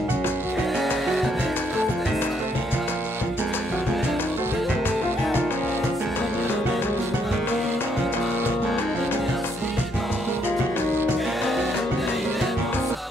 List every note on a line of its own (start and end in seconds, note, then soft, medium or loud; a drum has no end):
0.00 0.69 F#2 medium
0.08 0.22 F#3 medium
0.08 0.40 C#4 medium
0.08 0.22 F#4 medium
0.08 0.22 F#5 medium
0.08 high conga medium
0.08 short guiro medium
0.08 maracas medium
0.24 0.52 F#3 medium
0.24 0.52 F#4 medium
0.24 0.52 F#5 medium
0.24 high bongo medium
0.24 high conga soft
0.24 long guiro medium
0.24 maracas medium
0.41 0.62 F#4 loud
0.41 high bongo soft
0.41 high conga soft
0.41 maracas soft
0.57 0.71 F#3 medium
0.57 0.75 D#4 medium
0.57 0.72 F#4 medium
0.57 0.72 F#5 medium
0.57 high bongo medium
0.57 high conga medium
0.57 short guiro medium
0.57 maracas soft
0.74 1.20 C#3 medium
0.74 1.01 A#3 medium
0.74 1.06 C#4 loud
0.74 1.01 A#4 medium
0.74 1.01 C#5 medium
0.74 high bongo soft
0.74 high conga soft
0.74 short guiro medium
0.74 maracas medium
0.90 high bongo medium
0.90 high conga soft
0.90 long guiro medium
0.90 maracas medium
1.06 1.20 F#3 medium
1.06 1.21 F#4 medium
1.06 1.39 F#4 loud
1.06 1.21 F#5 medium
1.06 high bongo soft
1.06 high conga soft
1.06 maracas soft
1.23 2.00 F2 medium
1.23 1.37 A#3 medium
1.23 1.37 A#4 medium
1.23 1.38 C#5 medium
1.23 high bongo soft
1.23 low bongo medium
1.23 high conga medium
1.23 short guiro medium
1.23 maracas soft
1.39 1.67 F3 medium
1.39 1.72 D#4 medium
1.39 1.67 F4 medium
1.39 1.67 F5 medium
1.39 high conga medium
1.39 short guiro medium
1.39 maracas medium
1.55 high bongo medium
1.55 high conga soft
1.55 long guiro medium
1.55 maracas medium
1.73 1.87 A3 medium
1.73 1.87 A4 medium
1.73 1.93 A4 loud
1.73 1.87 C5 medium
1.73 high bongo soft
1.73 high conga soft
1.73 maracas soft
1.89 2.03 F3 medium
1.89 2.03 F4 medium
1.89 2.09 F4 loud
1.89 2.04 F5 medium
1.89 high bongo medium
1.89 high conga medium
1.89 short guiro medium
1.89 maracas soft
2.05 2.51 C3 loud
2.05 2.33 A3 medium
2.05 2.40 D#4 medium
2.05 2.33 A4 medium
2.05 2.33 C5 medium
2.05 high bongo soft
2.05 high conga soft
2.05 low conga medium
2.05 short guiro medium
2.05 maracas medium
2.21 high bongo medium
2.21 high conga soft
2.21 long guiro medium
2.21 maracas medium
2.38 2.67 A3 medium
2.38 2.67 A4 medium
2.38 2.67 C5 medium
2.38 high bongo soft
2.38 high conga soft
2.38 maracas soft
2.55 3.32 A#2 medium
2.55 high bongo soft
2.55 low bongo medium
2.55 high conga medium
2.55 short guiro medium
2.55 maracas soft
2.71 2.86 F3 medium
2.71 2.86 F4 medium
2.71 2.86 F5 medium
2.71 high conga medium
2.71 short guiro medium
2.71 maracas medium
2.88 3.15 F3 medium
2.88 3.16 F4 medium
2.88 3.16 F5 medium
2.88 high bongo medium
2.88 high conga soft
2.88 long guiro medium
2.88 maracas medium
3.04 high bongo soft
3.04 high conga soft
3.04 maracas soft
3.21 3.35 F3 medium
3.21 3.35 F4 medium
3.21 3.35 F5 medium
3.21 high bongo medium
3.21 high conga medium
3.21 short guiro medium
3.21 maracas soft
3.37 3.83 F2 loud
3.37 3.65 G#3 medium
3.37 3.65 G#4 medium
3.37 3.65 A#4 medium
3.37 high bongo soft
3.37 high conga soft
3.37 short guiro medium
3.37 maracas medium
3.53 high bongo medium
3.53 high conga soft
3.53 long guiro medium
3.53 maracas medium
3.70 3.84 F3 medium
3.70 3.85 F4 medium
3.70 3.90 F#4 medium
3.70 3.85 F5 medium
3.70 high bongo soft
3.70 high conga soft
3.70 maracas soft
3.85 4.36 F2 medium
3.85 4.01 G#3 medium
3.85 4.04 F4 medium
3.85 4.01 G#4 medium
3.85 4.01 A#4 medium
3.85 high bongo soft
3.85 low bongo medium
3.85 high conga medium
3.85 short guiro medium
3.85 maracas soft
4.02 4.31 F3 medium
4.02 4.22 D4 medium
4.02 4.31 F4 medium
4.02 4.31 F5 medium
4.02 high conga medium
4.02 short guiro medium
4.02 maracas medium
4.19 4.37 D#4 medium
4.19 high bongo medium
4.19 high conga soft
4.19 long guiro medium
4.19 maracas medium
4.36 4.50 A3 medium
4.36 4.56 F#4 medium
4.36 4.50 A4 medium
4.36 4.51 C5 medium
4.36 high bongo soft
4.36 high conga soft
4.36 maracas soft
4.52 4.67 F3 medium
4.52 4.67 F4 medium
4.52 4.66 A4 medium
4.52 4.67 F5 medium
4.52 high bongo medium
4.52 high conga medium
4.52 short guiro medium
4.52 maracas soft
4.65 5.14 C3 loud
4.65 4.78 C5 loud
4.65 short guiro medium
4.69 4.96 A3 medium
4.69 4.96 A4 medium
4.69 4.96 C5 medium
4.69 high bongo soft
4.69 high conga soft
4.69 low conga medium
4.69 maracas medium
4.77 4.88 A#4 medium
4.85 5.02 A4 loud
4.85 high bongo medium
4.85 high conga soft
4.85 low conga medium
4.85 long guiro medium
4.85 maracas medium
5.01 5.29 A3 medium
5.01 5.13 F4 loud
5.01 5.30 A4 medium
5.01 5.29 C5 medium
5.01 high bongo medium
5.01 high conga soft
5.01 maracas soft
5.17 5.94 A#2 medium
5.17 5.52 A3 medium
5.17 5.54 D#4 loud
5.17 high conga medium
5.17 short guiro medium
5.17 maracas soft
5.34 5.48 F3 medium
5.34 5.48 F4 medium
5.34 5.48 F5 medium
5.34 low bongo loud
5.34 high conga medium
5.34 short guiro medium
5.34 maracas medium
5.51 6.00 F3 medium
5.51 5.78 F3 medium
5.51 6.01 C#4 loud
5.51 5.78 F4 medium
5.51 5.78 F5 medium
5.51 high bongo medium
5.51 high conga soft
5.51 long guiro medium
5.51 maracas medium
5.67 high bongo soft
5.67 high conga soft
5.67 maracas soft
5.83 5.98 F3 medium
5.83 5.98 F4 medium
5.83 5.98 F5 medium
5.83 high bongo medium
5.83 high conga medium
5.83 short guiro medium
5.83 maracas medium
6.00 6.46 F2 loud
6.00 6.27 G#3 medium
6.00 6.27 G#4 medium
6.00 6.27 A#4 medium
6.00 high bongo soft
6.00 short guiro medium
6.00 maracas soft
6.15 6.28 C#3 medium
6.15 6.28 A#3 medium
6.15 high bongo medium
6.15 high conga soft
6.15 long guiro medium
6.15 maracas medium
6.28 6.34 C3 medium
6.28 6.49 C#3 medium
6.28 6.35 A3 medium
6.33 6.46 F3 medium
6.33 6.49 A#3 medium
6.33 6.47 F4 medium
6.33 6.46 F5 medium
6.33 high conga soft
6.33 maracas soft
6.48 7.25 D#2 medium
6.48 6.65 C#3 medium
6.48 6.62 G#3 medium
6.48 6.65 G#3 medium
6.48 6.62 G#4 medium
6.48 6.63 A#4 medium
6.48 high bongo medium
6.48 low bongo medium
6.48 high conga soft
6.48 short guiro medium
6.48 maracas medium
6.65 6.82 C#3 medium
6.65 6.92 F#3 medium
6.65 6.84 A#3 medium
6.65 6.93 F#4 medium
6.65 6.93 F#5 medium
6.65 high bongo soft
6.65 high conga medium
6.65 short guiro medium
6.65 maracas soft
6.82 7.01 C#3 medium
6.82 7.01 G#3 medium
6.82 high bongo medium
6.82 high conga soft
6.82 long guiro medium
6.82 maracas medium
6.97 7.17 A#2 medium
6.97 7.17 F#3 medium
6.97 7.11 A#3 medium
6.97 7.12 A#4 medium
6.97 7.12 C#5 medium
6.97 high bongo soft
6.97 high conga soft
6.97 maracas soft
7.13 7.47 C#3 medium
7.13 7.28 F#3 medium
7.13 7.47 G#3 medium
7.13 7.28 F#4 medium
7.13 7.28 F#5 medium
7.13 high bongo medium
7.13 high conga medium
7.13 short guiro medium
7.13 maracas medium
7.31 7.77 D#3 medium
7.31 7.58 A#3 medium
7.31 7.58 A#4 medium
7.31 7.58 C#5 medium
7.31 high conga soft
7.31 low conga medium
7.31 short guiro medium
7.31 maracas soft
7.47 7.84 C#3 medium
7.47 7.83 A#3 loud
7.47 high bongo medium
7.47 high conga soft
7.47 long guiro medium
7.47 maracas medium
7.63 7.91 A#3 medium
7.63 7.91 A#4 medium
7.63 7.91 C#5 medium
7.63 high bongo soft
7.63 high conga soft
7.63 maracas soft
7.80 8.57 A#2 medium
7.80 8.00 D#3 medium
7.80 8.00 C4 medium
7.80 high bongo medium
7.80 low bongo medium
7.80 high conga soft
7.80 short guiro medium
7.80 maracas medium
7.96 8.10 F3 medium
7.96 8.15 F3 medium
7.96 8.16 C#4 medium
7.96 8.10 F4 medium
7.96 8.10 F5 medium
7.96 high bongo soft
7.96 high conga medium
7.96 short guiro medium
7.96 maracas soft
8.13 8.82 C#3 medium
8.13 8.41 F3 medium
8.13 8.82 A#3 medium
8.13 8.41 F4 medium
8.13 8.41 F5 medium
8.13 high bongo medium
8.13 high conga soft
8.13 long guiro medium
8.13 maracas medium
8.30 high bongo soft
8.30 high conga soft
8.30 maracas soft
8.46 8.60 F3 medium
8.46 8.60 F4 medium
8.46 8.60 F5 medium
8.46 high bongo medium
8.46 high conga medium
8.46 short guiro medium
8.46 maracas medium
8.62 9.08 F2 medium
8.62 8.89 G#3 medium
8.62 8.89 G#4 medium
8.62 8.90 A#4 medium
8.62 high bongo soft
8.62 short guiro medium
8.62 maracas soft
8.78 8.96 G#3 medium
8.78 8.96 D#4 medium
8.78 high bongo medium
8.78 high conga soft
8.78 long guiro medium
8.78 maracas medium
8.94 9.08 F3 medium
8.94 9.58 F3 medium
8.94 9.58 C#4 medium
8.94 9.09 F4 medium
8.94 9.09 F5 medium
8.94 high conga soft
8.94 maracas soft
9.11 9.61 A#2 medium
9.11 9.26 G#3 medium
9.11 9.26 G#4 medium
9.11 9.26 A#4 medium
9.11 high bongo medium
9.11 low bongo medium
9.11 high conga soft
9.11 short guiro medium
9.11 maracas medium
9.28 9.55 F3 medium
9.28 9.56 F4 medium
9.28 9.56 F5 medium
9.28 high bongo soft
9.28 high conga medium
9.28 short guiro medium
9.28 maracas soft
9.44 high bongo medium
9.44 high conga soft
9.44 long guiro medium
9.44 maracas medium
9.61 9.75 G#3 medium
9.61 9.75 G#4 medium
9.61 9.75 A#4 medium
9.61 high bongo soft
9.61 high conga soft
9.61 maracas soft
9.76 9.91 F3 medium
9.76 9.91 F4 medium
9.76 9.91 F5 medium
9.76 high bongo medium
9.76 high conga loud
9.76 short guiro medium
9.76 maracas medium
9.94 10.40 A#2 medium
9.94 10.22 G#3 medium
9.94 10.22 G#4 medium
9.94 10.22 A#4 medium
9.94 high conga soft
9.94 low conga medium
9.94 short guiro medium
9.94 maracas soft
10.10 high bongo medium
10.10 high conga soft
10.10 low conga medium
10.10 long guiro medium
10.10 maracas medium
10.27 10.54 G#3 medium
10.27 10.54 G#4 medium
10.27 10.54 A#4 medium
10.27 high conga soft
10.27 maracas soft
10.42 11.19 D#2 medium
10.42 10.78 G#3 medium
10.42 10.79 F4 loud
10.42 high conga soft
10.42 short guiro medium
10.42 maracas medium
10.59 10.73 F#3 medium
10.59 10.73 F#4 medium
10.59 10.74 F#5 medium
10.59 low bongo medium
10.59 high conga medium
10.59 short guiro medium
10.59 maracas soft
10.76 11.03 F#3 medium
10.76 11.26 F#3 medium
10.76 11.26 D#4 loud
10.76 11.03 F#4 medium
10.76 11.03 F#5 medium
10.76 high bongo medium
10.76 high conga soft
10.76 long guiro medium
10.76 maracas medium
10.92 high bongo soft
10.92 high conga soft
10.92 maracas soft
11.08 11.22 F#3 medium
11.08 11.22 F#4 medium
11.08 11.22 F#5 medium
11.08 high bongo medium
11.08 high conga loud
11.08 short guiro medium
11.08 maracas medium
11.25 11.71 A#2 medium
11.25 11.52 A#3 medium
11.25 11.52 A#4 medium
11.25 11.52 C#5 medium
11.25 high bongo soft
11.25 short guiro medium
11.25 maracas soft
11.41 11.77 D#3 medium
11.41 11.77 C4 medium
11.41 high bongo medium
11.41 high conga soft
11.41 long guiro medium
11.41 maracas medium
11.57 11.71 F#3 medium
11.57 11.72 F#4 medium
11.57 11.72 F#5 medium
11.57 high conga soft
11.57 maracas soft
11.74 12.51 D#2 medium
11.74 11.93 C#3 medium
11.74 11.88 A#3 medium
11.74 11.93 A#3 medium
11.74 11.88 A#4 medium
11.74 11.89 C#5 medium
11.74 high bongo medium
11.74 low bongo medium
11.74 high conga soft
11.74 short guiro medium
11.74 maracas medium
11.91 12.09 D#3 medium
11.91 12.18 F#3 medium
11.91 12.09 C4 medium
11.91 12.18 F#4 medium
11.91 12.18 F#5 medium
11.91 high bongo soft
11.91 high conga medium
11.91 short guiro medium
11.91 maracas soft
12.07 12.21 C#3 medium
12.07 12.21 A#3 loud
12.07 high bongo medium
12.07 high conga soft
12.07 long guiro medium
12.07 maracas medium
12.19 12.26 A#2 soft
12.19 12.25 G3 medium
12.19 high bongo soft
12.24 12.43 C3 medium
12.24 12.43 G#3 medium
12.24 12.38 A#3 medium
12.24 12.38 A#4 medium
12.24 12.38 C#5 medium
12.24 high conga soft
12.24 maracas soft
12.40 12.74 C#3 medium
12.40 12.55 F#3 medium
12.40 12.73 A#3 medium
12.40 12.55 F#4 medium
12.40 12.55 F#5 medium
12.40 high bongo medium
12.40 high conga medium
12.40 short guiro medium
12.40 maracas medium
12.56 12.95 A#2 loud
12.56 12.84 A#3 medium
12.56 12.84 A#4 medium
12.56 12.85 C#5 medium
12.56 high conga soft
12.56 low conga medium
12.56 short guiro medium
12.56 maracas soft
12.73 12.95 D#3 medium
12.73 12.95 C4 loud
12.73 high bongo medium
12.73 high conga soft
12.73 low conga medium
12.73 long guiro medium
12.73 maracas medium
12.89 12.95 A#3 medium
12.89 12.95 A#4 medium
12.89 12.95 C#5 medium
12.89 high bongo soft
12.89 high conga soft
12.89 maracas soft